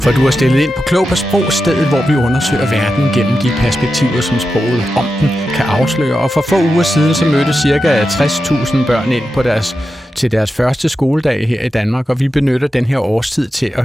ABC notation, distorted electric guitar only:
X:1
M:4/4
L:1/8
Q:1/4=88
K:Clyd
V:1 name="Distorted electric guitar" clef=bass
D,, z2 G,,2 =F,, D,, G,,- | G,,2 D,,2 =F,,2 G,,2 | D,, z2 G,,2 =F,, D,, G,, | =F,, C, D,,2 F,,2 G,,2 |]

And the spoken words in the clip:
For du har stillet ind på Klog på Sprog, stedet hvor vi undersøger verden gennem de perspektiver, som sproget om den kan afsløre. Og for få uger siden så mødte ca. 60.000 børn ind på deres, til deres første skoledag her i Danmark, og vi benytter den her årstid til at